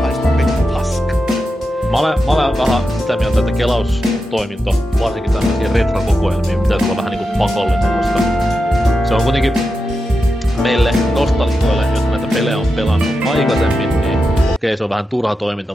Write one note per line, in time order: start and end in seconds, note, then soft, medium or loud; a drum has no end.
0.00 0.21 C3 medium
0.00 0.57 D3 medium
0.00 0.21 A#3 medium
0.00 0.56 A#3 medium
0.00 0.21 E4 medium
0.00 0.57 E4 medium
0.00 0.22 A4 medium
0.00 0.57 A4 medium
0.00 0.22 D5 medium
0.11 shaker soft
0.23 0.45 D2 loud
0.23 0.55 C3 medium
0.23 0.55 A#3 medium
0.23 0.56 E4 medium
0.23 0.56 A4 medium
0.23 0.56 E5 loud
0.23 0.60 E5 loud
0.23 shaker soft
0.42 0.57 C2 medium
0.42 shaker soft
0.46 snare medium
0.56 1.09 F1 medium
0.56 1.86 F3 medium
0.56 1.86 E4 medium
0.56 1.87 G4 medium
0.56 0.66 G#4 soft
0.56 0.94 D5 loud
0.56 kick medium
0.56 closed hi-hat medium
0.56 shaker medium
0.66 1.90 A4 medium
0.78 shaker soft
0.91 1.59 C5 medium
0.91 closed hi-hat medium
0.91 shaker soft
1.13 kick medium
1.13 closed hi-hat soft
1.13 shaker soft
1.28 finger snap medium
1.28 snare medium
1.28 closed hi-hat medium
1.28 shaker medium
1.46 shaker soft
1.60 2.32 C5 medium
1.60 muted fingered electric bass stroke soft
1.60 closed hi-hat medium
1.82 1.95 A1 medium
1.82 shaker soft
1.95 closed hi-hat medium
1.95 shaker soft
2.17 kick medium
2.17 snare soft
2.17 shaker soft
2.29 2.63 F3 medium
2.29 2.65 E4 medium
2.29 2.65 G4 medium
2.29 2.66 A4 medium
2.29 2.65 C5 medium
2.29 muted fingered electric bass stroke soft
2.29 kick medium
2.29 closed hi-hat medium
2.52 2.64 G1 medium
2.52 snare soft
2.52 shaker soft
2.64 2.84 F1 medium
2.64 3.29 F3 medium
2.64 3.29 C4 medium
2.64 3.29 D#4 medium
2.64 3.30 A4 medium
2.64 2.99 D5 loud
2.64 finger snap medium
2.64 snare medium
2.64 closed hi-hat medium
2.64 shaker medium
2.86 2.98 A1 medium
2.86 snare soft
2.86 shaker soft
2.99 3.64 C5 medium
2.99 closed hi-hat medium
3.19 3.33 B1 medium
3.19 kick medium
3.19 snare soft
3.19 closed hi-hat soft
3.19 shaker soft
3.32 3.85 A#1 medium
3.32 4.62 A#2 medium
3.32 4.62 A#3 medium
3.32 3.42 C4 soft
3.32 4.38 G4 medium
3.32 kick loud
3.32 closed hi-hat medium
3.32 shaker medium
3.42 4.41 C#4 medium
3.54 shaker soft
3.68 closed hi-hat medium
3.68 shaker medium
3.88 kick medium
3.88 closed hi-hat soft
3.88 shaker soft
4.03 finger snap medium
4.03 snare medium
4.03 closed hi-hat medium
4.03 shaker medium
4.22 shaker medium
4.37 muted fingered electric bass stroke soft
4.37 closed hi-hat medium
4.57 4.71 A#1 medium
4.57 shaker soft
4.70 4.92 C#4 medium
4.70 4.92 F4 medium
4.70 kick medium
4.70 closed hi-hat medium
4.70 shaker medium
4.93 5.06 E4 medium
4.93 5.06 G4 medium
4.93 kick medium
4.93 snare soft
4.93 shaker soft
5.06 5.27 F4 medium
5.06 5.27 A4 medium
5.06 muted fingered electric bass stroke soft
5.06 closed hi-hat medium
5.27 5.43 G1 medium
5.27 5.61 G4 medium
5.27 5.61 A#4 medium
5.27 kick medium
5.27 snare soft
5.27 closed hi-hat soft
5.27 shaker soft
5.40 5.72 C2 loud
5.40 6.04 C3 medium
5.40 6.05 A#3 medium
5.40 6.05 D4 medium
5.40 6.06 E4 medium
5.40 5.49 G#4 medium
5.40 finger snap medium
5.40 snare loud
5.40 closed hi-hat medium
5.40 shaker medium
5.49 6.09 A4 medium
5.63 snare soft
5.63 shaker soft
5.75 6.07 F#1 medium
5.75 6.13 E5 medium
5.75 kick medium
5.75 closed hi-hat medium
5.95 snare soft
5.95 closed hi-hat soft
5.95 shaker soft
6.08 6.61 F1 medium
6.08 7.38 E3 medium
6.08 7.38 F3 medium
6.08 8.14 G3 medium
6.08 8.82 A3 medium
6.08 8.14 G4 medium
6.08 7.38 G4 medium
6.08 7.39 A4 medium
6.08 kick loud
6.08 closed hi-hat medium
6.08 shaker medium
6.12 6.49 D5 medium
6.31 shaker soft
6.44 6.80 C5 medium
6.44 closed hi-hat medium
6.44 shaker soft
6.65 kick medium
6.65 shaker soft
6.79 10.90 F5 loud
6.79 finger snap medium
6.79 snare medium
6.79 closed hi-hat medium
6.79 shaker medium
6.98 shaker soft
7.13 muted fingered electric bass stroke soft
7.13 open hi-hat soft
7.34 7.47 A1 medium
7.34 closed hi-hat soft
7.34 shaker soft
7.47 closed hi-hat medium
7.47 shaker medium
7.68 kick medium
7.68 shaker soft
7.81 8.17 E3 medium
7.81 8.14 F3 medium
7.81 8.17 G4 medium
7.81 8.17 C5 loud
7.81 muted fingered electric bass stroke soft
7.81 kick medium
7.81 closed hi-hat medium
8.03 8.18 G1 medium
8.03 snare soft
8.03 closed hi-hat soft
8.03 shaker soft
8.16 8.36 F1 medium
8.16 8.84 D#3 medium
8.16 8.80 F3 medium
8.16 8.81 C4 medium
8.16 8.81 D#4 medium
8.16 8.84 F4 medium
8.16 8.81 A4 medium
8.16 finger snap medium
8.16 snare loud
8.16 closed hi-hat medium
8.16 shaker medium
8.39 8.50 A1 medium
8.39 snare soft
8.39 shaker soft
8.50 closed hi-hat medium
8.71 8.84 B1 medium
8.71 kick medium
8.71 snare soft
8.71 shaker soft
8.85 9.37 A#1 medium
8.85 10.13 A#2 medium
8.85 10.90 C#3 medium
8.85 10.14 A#3 medium
8.85 11.59 A#3 medium
8.85 10.14 C#4 medium
8.85 10.90 G4 medium
8.85 10.15 G4 medium
8.85 kick loud
8.85 closed hi-hat medium
8.85 shaker medium
9.07 shaker soft
9.19 closed hi-hat medium
9.19 shaker medium
9.41 muted fingered electric bass stroke soft
9.41 kick medium
9.41 shaker soft
9.54 finger snap medium
9.54 snare medium
9.54 closed hi-hat medium
9.54 shaker medium
9.75 shaker medium
9.88 muted fingered electric bass stroke soft
9.88 open hi-hat soft
10.10 10.22 A#1 medium
10.10 kick medium
10.10 shaker soft
10.23 kick medium
10.23 closed hi-hat medium
10.23 shaker medium
10.44 kick medium
10.44 snare soft
10.44 shaker soft
10.57 10.92 A#2 medium
10.57 10.91 A#3 medium
10.57 10.93 C#4 medium
10.57 10.92 A4 medium
10.57 muted fingered electric bass stroke soft
10.57 closed hi-hat medium
10.78 10.95 G1 medium
10.78 kick loud
10.78 snare soft
10.78 closed hi-hat soft
10.78 shaker soft
10.92 11.24 C2 medium
10.92 11.56 C3 medium
10.92 11.57 A#3 medium
10.92 11.61 D4 medium
10.92 11.57 D4 medium
10.92 11.59 E4 medium
10.92 11.57 E4 medium
10.92 11.59 A4 medium
10.92 11.57 A4 medium
10.92 finger snap medium
10.92 snare loud
10.92 closed hi-hat medium
10.92 shaker medium
11.15 snare soft
11.15 shaker soft
11.26 11.58 C#2 medium
11.26 kick medium
11.26 closed hi-hat medium
11.47 snare soft
11.47 closed hi-hat soft
11.47 shaker soft
11.60 12.13 C2 medium
11.60 12.89 C3 medium
11.60 14.34 D3 medium
11.60 14.34 A#3 medium
11.60 12.90 A#3 medium
11.60 12.90 D4 medium
11.60 14.34 E4 medium
11.60 12.90 E4 medium
11.60 14.34 A4 medium
11.60 12.91 A4 medium
11.60 kick loud
11.60 crash medium
11.60 shaker medium
11.83 shaker soft
11.95 closed hi-hat medium
12.18 muted fingered electric bass stroke soft
12.18 shaker soft
12.30 finger snap medium
12.30 snare medium
12.30 closed hi-hat medium
12.30 shaker medium
12.51 shaker soft
12.64 muted fingered electric bass stroke soft
12.64 kick medium
12.64 closed hi-hat medium
12.86 12.99 E2 medium
12.86 shaker soft
12.99 13.20 D5 medium
12.99 snare medium
12.99 shaker medium
13.21 13.54 E4 medium
13.21 13.54 C5 medium
13.21 snare medium
13.21 shaker soft
13.33 13.98 C3 medium
13.33 13.98 A#3 medium
13.33 13.98 D4 medium
13.33 13.98 E4 medium
13.33 13.99 G4 loud
13.33 muted fingered electric bass stroke soft
13.33 shaker soft
13.47 snare medium
13.56 13.67 D2 medium
13.56 14.34 C4 medium
13.56 14.34 A4 medium
13.56 shaker soft
13.68 finger snap medium
13.68 muted fingered electric bass stroke soft
13.68 mid tom medium
13.68 shaker medium
13.90 14.02 C2 medium
13.90 floor tom medium
13.90 shaker soft
14.03 14.35 C3 medium
14.03 14.35 A#3 medium
14.03 14.35 D4 medium
14.03 14.35 E4 medium
14.03 14.36 A4 medium
14.03 shaker soft
14.14 floor tom medium
14.23 14.37 F#1 medium
14.23 shaker soft
14.35 14.56 F1 medium
14.35 14.56 F3 medium
14.35 14.56 A3 medium
14.35 14.56 E4 medium
14.35 14.56 G4 loud
14.35 14.56 G4 medium
14.35 14.56 A4 medium
14.35 kick loud
14.35 crash loud
14.35 shaker medium
14.39 14.56 A4 medium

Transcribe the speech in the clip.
haista pelin paskaa. Mä olen, mä olen vähän sitä mieltä, että kelaustoiminto, varsinkin tämmöisiä retrokokoelmia, pitäisi olla vähän niin kuin pakollinen, koska se on kuitenkin meille nostalgikoille, jotka näitä pelejä on pelannut aikaisemmin, niin okei, se on vähän turha toiminto,